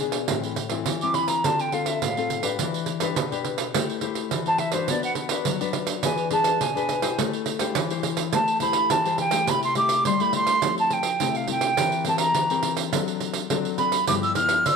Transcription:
Already playing: B2
0.00 B3 D4 G#4
0.12 pandeiro
0.28 A2 E3 C4 E4, pandeiro
0.43 pandeiro
0.56 pandeiro
0.69 E3 C4 E4, pandeiro
0.86 E3, pandeiro
1.01 E3 C4 E4 D6, pandeiro
1.14 B5, pandeiro
1.28 A#5, pandeiro
1.44 D3 C4 F4 A4 A5, pandeiro
1.59 G5, pandeiro
1.72 C4 F4 A4 F5, pandeiro
1.86 E5, pandeiro
2.02 A2 F5, pandeiro
2.17 C4 F4 A4, pandeiro
2.30 pandeiro
2.43 D4 G4 B4, pandeiro
2.59 E3, pandeiro
2.74 pandeiro
2.86 pandeiro
3.00 D4 G4 B4, pandeiro
3.16 B2, pandeiro
3.31 D4 G4 B4, pandeiro
3.45 pandeiro
3.58 pandeiro
3.74 A3 E4 G4 C5, pandeiro
3.90 pandeiro
4.01 E4 G4 C5, pandeiro
4.15 pandeiro
4.31 E3, pandeiro
4.46 E4 G4 C5 A5, pandeiro
4.58 E5, pandeiro
4.72 D4 F#4 B4 C5, pandeiro
4.88 B3 D5, pandeiro
5.03 F#5, pandeiro
5.15 pandeiro
5.29 D4 F#4 B4, pandeiro
5.45 F#3, pandeiro
5.60 D4 F#4 B4, pandeiro
5.73 pandeiro
5.87 pandeiro
6.03 E3 D4 G#4 B4 G#5, pandeiro
6.18 pandeiro
6.31 D4 G#4 B4 A5, pandeiro
6.44 pandeiro
6.60 B2 G#5, pandeiro
6.75 D4 G#4 B4, pandeiro
6.89 pandeiro
7.02 E4 G4 C5, pandeiro
7.18 A3, pandeiro
7.33 pandeiro
7.46 pandeiro
7.59 E4 G4 C5, pandeiro
7.75 E3, pandeiro
7.90 E4 G4 C5, pandeiro
8.03 pandeiro
8.17 pandeiro
8.33 A3 A5, pandeiro
8.48 pandeiro
8.60 E4 G4 C5 B5, pandeiro
8.73 pandeiro
8.90 E3 A5, pandeiro
9.05 E4 G4 C5, pandeiro
9.18 G5, pandeiro
9.31 A3 E4 G4, pandeiro
9.47 C3 B5, pandeiro
9.63 C6, pandeiro
9.75 A3 E4 G4 D6, pandeiro
9.89 pandeiro
10.05 G3 C6, pandeiro
10.20 A3 E4 G4 B5, pandeiro
10.33 C6, pandeiro
10.47 pandeiro
10.62 F3 A3 C4 E4, pandeiro
10.78 A5, pandeiro
10.90 G5, pandeiro
11.03 pandeiro
11.20 C3 A3 C4 E4, pandeiro
11.35 F5, pandeiro
11.47 A3 C4 E4 G5, pandeiro
11.61 pandeiro
11.77 E3 C4 G4 A#4, pandeiro
11.92 pandeiro
12.05 C4 G4 A#4 A5, pandeiro
12.18 A#5, pandeiro
12.34 E3, pandeiro
12.50 C4 G4 A#4, pandeiro
12.63 pandeiro
12.77 pandeiro
12.92 F#3 C4 D4 A4, pandeiro
13.08 pandeiro
13.20 pandeiro
13.34 pandeiro
13.50 F#3 C4 D4 A4, pandeiro
13.65 pandeiro
13.78 C4 D4 A4 B5, pandeiro
13.92 pandeiro
14.07 G2 F3 B3 E4 D6, pandeiro
14.23 E6, pandeiro
14.35 F3 B3 E4 F6, pandeiro
14.49 pandeiro
14.66 D3 E6, pandeiro

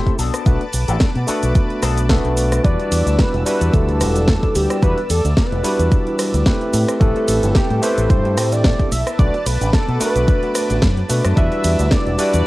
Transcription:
Already playing: A3 C4 E4 G4 A4 C5 B5
0.07 kick, closed hi-hat
0.19 B1 B3 D4 F#4 A4 B4 A5 D6, open hi-hat, shaker
0.34 cross-stick, closed hi-hat, shaker
0.46 B1 A3 B3 D4 F#4 B4, kick, closed hi-hat, shaker
0.61 closed hi-hat
0.73 B1, muted clean electric guitar stroke, open hi-hat, shaker
0.88 A1 B3 D4 F#4 A4, closed hi-hat, shaker
1.00 kick, snare, closed hi-hat, shaker
1.16 B2, closed hi-hat
1.27 A3 B3 D4 F#4 A4 B4, muted fingered electric bass stroke, open hi-hat, shaker
1.43 B1, closed hi-hat, shaker
1.55 muted clean electric guitar stroke, kick, closed hi-hat, shaker
1.70 closed hi-hat
1.82 B1 B3 D4 F#4 A4, cross-stick, open hi-hat, shaker
1.98 closed hi-hat, shaker
2.09 A3 B3 D4 F#4 A4 B4, kick, snare, closed hi-hat, shaker
2.25 B1, closed hi-hat
2.37 open hi-hat, shaker
2.52 muted clean electric guitar stroke, cross-stick, closed hi-hat, shaker
2.63 E2 D3 G3 D4 E4 F#4 B4 D5 E6, kick, closed hi-hat, shaker
2.79 E3, closed hi-hat
2.92 E2 G3, open hi-hat, ride, shaker
3.06 D2 D3, closed hi-hat, shaker
3.19 B4, kick, snare, closed hi-hat, shaker
3.34 E1 E3, closed hi-hat
3.45 G3 D4 E4 F#4 B4, open hi-hat, ride, shaker
3.61 E2 B3, closed hi-hat, shaker
3.73 D2 D3 A4, kick, closed hi-hat, shaker
3.89 E3, closed hi-hat
4.01 E1 G3, cross-stick, open hi-hat, ride, shaker
4.16 D3, closed hi-hat, shaker
4.28 kick, snare, closed hi-hat, shaker
4.43 E3, kick, closed hi-hat
4.55 D2 G3 G4, open hi-hat, ride, shaker
4.70 B3, cross-stick, closed hi-hat, shaker
4.82 E2 D3 G3 D4 E4 F#4 B4, kick, closed hi-hat, shaker
4.98 E3, closed hi-hat
5.10 E2 G3 A4, open hi-hat, ride, shaker
5.24 D2 D3, closed hi-hat, shaker
5.37 D3 B4, kick, snare, closed hi-hat, shaker
5.52 E1 E3, closed hi-hat
5.63 G3 D4 E4 F#4 B4, muted fingered electric bass stroke, open hi-hat, ride, shaker
5.79 E2 B3, closed hi-hat, shaker
5.92 D3, kick, closed hi-hat, shaker
6.07 E3, closed hi-hat
6.19 G3, cross-stick, open hi-hat, ride, shaker
6.34 D2 D3, closed hi-hat, shaker
6.46 D3 A3 C4 E4 G4 B4, kick, snare, closed hi-hat, shaker
6.61 E3, closed hi-hat
6.73 A2 A3 A4, open hi-hat, ride, shaker
6.88 C4, cross-stick, closed hi-hat, shaker
7.00 A1 E3 A3 C4 E4 G4 A4 B4, kick, closed hi-hat, shaker
7.16 G3, closed hi-hat
7.28 A1 A3, open hi-hat, ride, shaker
7.43 G1 E3, closed hi-hat, shaker
7.55 E3 G4, kick, snare, closed hi-hat, shaker
7.70 A2 G3, closed hi-hat
7.82 A3 C4 E4 G4 B4 C5, open hi-hat, ride, shaker
7.98 A1 C4, closed hi-hat, shaker
8.10 G2 E3 C5, kick, closed hi-hat, shaker
8.25 G3, closed hi-hat
8.37 A2 A3, cross-stick, open hi-hat, ride, shaker
8.52 E3 D5, closed hi-hat, shaker
8.64 E3, kick, snare, closed hi-hat, shaker
8.79 G3, kick, closed hi-hat
8.92 B1 A3 B4 E5 A5 D6, open hi-hat, ride, shaker
9.07 B3, cross-stick, closed hi-hat, shaker
9.18 B1 D3 A3 B3 D4 F#4 B4 D5, kick, closed hi-hat, shaker
9.34 F#3, closed hi-hat
9.46 B1 A3 B4, open hi-hat, ride, shaker
9.61 A1 D3, closed hi-hat, shaker
9.73 D3 A4, kick, snare, closed hi-hat, shaker
9.88 B2 F#3, closed hi-hat
10.00 A3 B3 D4 F#4 B4, muted fingered electric bass stroke, open hi-hat, ride, shaker
10.16 B1 B3, closed hi-hat, shaker
10.28 D3, kick, closed hi-hat, shaker
10.43 F#3, closed hi-hat
10.55 A3, cross-stick, open hi-hat, ride, shaker
10.70 A1 D3, closed hi-hat, shaker
10.82 F#2 D3, kick, snare, closed hi-hat, shaker
10.97 F#3, closed hi-hat
11.09 B2 A3 B3 D4 F#4 B4, open hi-hat, ride, shaker
11.25 F#2 B3, cross-stick, closed hi-hat, shaker
11.36 E2 D3 G3 D4 E4 F#4 B4 D5 E5 E6, kick, closed hi-hat, shaker
11.52 E3, closed hi-hat
11.64 E2 G3, open hi-hat, ride, shaker
11.79 D2 D3, closed hi-hat, shaker
11.91 D3 D5, kick, snare, closed hi-hat, shaker
12.07 E1 E3, closed hi-hat
12.18 G3 D4 E4 F#4 B4 D5, open hi-hat, ride, shaker
12.34 E2 B3, closed hi-hat, shaker

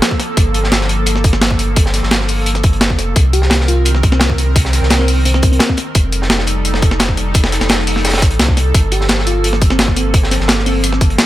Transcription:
Already playing: F3 A#3 A4
0.02 snare, closed hi-hat
0.11 kick
0.20 snare, closed hi-hat
0.37 G1, kick, closed hi-hat
0.54 closed hi-hat
0.64 snare
0.72 snare, closed hi-hat
0.81 snare
0.89 closed hi-hat
1.06 closed hi-hat
1.16 snare
1.24 kick, closed hi-hat
1.33 snare
1.42 snare, closed hi-hat
1.51 kick
1.59 closed hi-hat
1.76 kick, closed hi-hat
1.86 snare
1.94 snare, closed hi-hat
2.03 G1, snare
2.11 snare, closed hi-hat
2.20 snare
2.28 closed hi-hat, open hi-hat
2.46 closed hi-hat
2.55 snare, closed hi-hat
2.63 G1, kick, closed hi-hat
2.73 closed hi-hat
2.81 snare, closed hi-hat
2.90 kick
2.99 F1, snare, closed hi-hat
3.16 C2 D#3 C4 A#4, kick, closed hi-hat
3.33 G4, closed hi-hat
3.42 snare
3.50 snare, closed hi-hat
3.60 snare
3.68 F4, closed hi-hat
3.85 closed hi-hat
3.95 snare
4.03 kick, closed hi-hat
4.12 C4, snare
4.20 C4, snare, closed hi-hat
4.30 kick
4.38 closed hi-hat
4.56 kick, closed hi-hat
4.65 snare
4.73 snare, closed hi-hat
4.82 C2, snare
4.90 snare, closed hi-hat
4.99 C4, snare
5.08 closed hi-hat, open hi-hat
5.25 C4, closed hi-hat
5.34 C4, snare
5.42 kick, closed hi-hat
5.52 C4, closed hi-hat
5.59 snare, closed hi-hat
5.69 kick
5.77 snare, closed hi-hat
5.95 F1 G3 D#4 A4, kick, closed hi-hat
6.12 closed hi-hat
6.22 snare
6.30 snare, closed hi-hat
6.39 snare
6.47 closed hi-hat
6.65 closed hi-hat
6.74 snare
6.82 kick, closed hi-hat
6.91 snare
7.00 snare, closed hi-hat
7.09 kick
7.17 closed hi-hat
7.34 kick, closed hi-hat
7.44 snare
7.52 snare, closed hi-hat
7.61 F1, snare, closed hi-hat
7.69 snare, closed hi-hat
7.79 snare
7.87 closed hi-hat, open hi-hat
7.96 snare
8.05 snare, closed hi-hat
8.09 snare, closed hi-hat
8.13 snare, closed hi-hat
8.18 snare, closed hi-hat
8.22 A1, kick, closed hi-hat
8.31 closed hi-hat
8.39 C2, snare, closed hi-hat
8.48 kick
8.57 snare, closed hi-hat
8.74 G1 F3 A#3, kick, closed hi-hat
8.92 G4, closed hi-hat
9.01 snare
9.09 snare, closed hi-hat
9.19 snare
9.27 F4, closed hi-hat
9.44 closed hi-hat
9.53 snare
9.62 kick, closed hi-hat
9.70 C4, snare
9.79 snare, closed hi-hat
9.88 kick
9.96 C4, closed hi-hat
10.14 kick, closed hi-hat
10.23 snare
10.31 C4, snare, closed hi-hat
10.40 G1, snare
10.48 snare, closed hi-hat
10.59 snare
10.66 C4, closed hi-hat, open hi-hat
10.84 closed hi-hat
10.93 snare
11.01 kick, closed hi-hat
11.10 closed hi-hat
11.18 snare, closed hi-hat

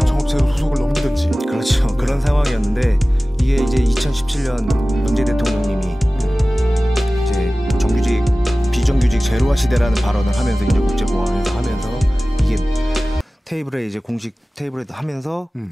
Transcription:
Already playing: D#3 A#3 C4 D#4 F4 G4 G5
0.01 D#1, kick, closed hi-hat
0.20 D4, closed hi-hat
0.39 G1, kick, closed hi-hat
0.53 C#4
0.57 D#1 D4, closed hi-hat
0.76 closed hi-hat
0.95 snare, closed hi-hat
1.14 D#2
1.31 A#3 C4 D#4, closed hi-hat
1.35 F4 G4
1.70 F1, kick, closed hi-hat
1.89 closed hi-hat
2.08 closed hi-hat
2.26 F1, kick, closed hi-hat
2.45 snare, closed hi-hat
2.64 closed hi-hat
2.82 F1, kick, closed hi-hat
3.01 kick, closed hi-hat
3.20 closed hi-hat
3.39 F1, kick, closed hi-hat
3.57 A#3 C4 D#4 F4 G4, closed hi-hat
3.67 closed hi-hat
3.77 F1, kick, closed hi-hat
3.86 closed hi-hat
3.96 snare, closed hi-hat
4.33 closed hi-hat, open hi-hat
4.45 closed hi-hat
4.58 closed hi-hat
4.68 G1 A3 A#3 D4 G4 F5 G5 A5, kick, closed hi-hat
4.73 F4 G4
4.89 closed hi-hat
5.02 C#4
5.08 D4, closed hi-hat
5.26 closed hi-hat
5.45 snare, closed hi-hat
5.64 closed hi-hat
5.82 closed hi-hat
6.01 G1, kick, closed hi-hat
6.20 A4, closed hi-hat
6.39 G1, kick, closed hi-hat
6.57 A#1, closed hi-hat
6.76 closed hi-hat
6.96 G4, snare, closed hi-hat
7.33 closed hi-hat
7.53 F4
7.67 A#1 G#3 C4 D4 D5 G5 C6, kick, closed hi-hat
7.72 F4 G4
7.89 closed hi-hat
8.08 closed hi-hat
8.27 A#1, kick, closed hi-hat
8.45 snare, closed hi-hat
8.64 closed hi-hat
8.83 A#1, kick, closed hi-hat
9.01 kick, closed hi-hat
9.20 closed hi-hat
9.39 A#1, kick, closed hi-hat
9.58 closed hi-hat
9.76 A#1, kick, closed hi-hat
9.95 snare, closed hi-hat
10.33 open hi-hat
10.68 D#1 A#3 C4 D#4 G4 A#4 D#5 G5, kick, closed hi-hat
10.72 F4 G4
10.89 closed hi-hat
11.08 F4, closed hi-hat
11.26 closed hi-hat
11.45 A#1, snare, closed hi-hat
11.64 closed hi-hat
11.73 D#1
11.82 closed hi-hat
12.01 D#1, kick, closed hi-hat
12.19 D#4, closed hi-hat
12.39 G1, kick, closed hi-hat
12.57 D#1, closed hi-hat
12.76 closed hi-hat
12.95 snare, closed hi-hat
13.14 D#2

